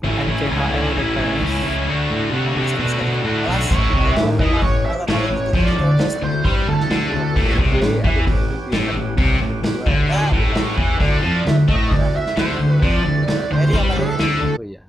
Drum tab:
CC |----------------|----------------|x---------------|----------------|
HH |----------------|----------------|----o---o---o---|o---o---o---o---|
SD |----------------|----------------|----o-------o---|-o--o------oo---|
BD |----------------|----------------|o-o---o-o-------|o-------o-------|

CC |----------------|----------------|----------------|----------------|
HH |o---o---o---o---|o---o---o---o---|o---o---o---o---|o---o---o---o---|
SD |-o--o-------o---|----o-------o---|----o------oo---|----o-------o---|
BD |o-o---o-o-------|o-----o---o---o-|o-----o-o-------|o-------o-------|